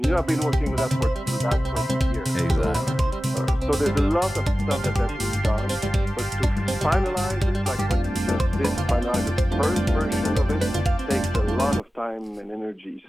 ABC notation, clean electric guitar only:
X:1
M:4/4
L:1/16
Q:"Swing 16ths" 1/4=122
K:C
V:1 name="Clean electric guitar"
C z3 G z E C c G, z2 G C E C | C z3 G z E C c G, z2 G C C G, | G, z3 D z C G, G D, z2 D G, C G, | G, z3 D z C G, G D, z2 G, G, G G |
F z3 c z B F f C z2 c F B F | F z3 c z B F f C z2 c F B F |]